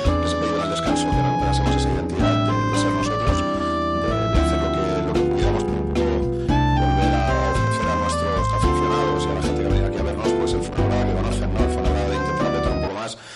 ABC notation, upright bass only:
X:1
M:4/4
L:1/16
Q:1/4=112
K:Gmix
V:1 name="Upright bass" clef=bass
E,,8 ^B,,, z B,,,4 E,,2 | A,,,8 E,, z E,,4 A,,,2 | D,,8 G,,, z D,,4 B,,,2 | C,,8 A,,, z E,,4 A,,,2 |
D,,8 G,,, z D,,4 G,,,2 | [K:G] G,,,6 D,,2 D,,4 D,,4 |]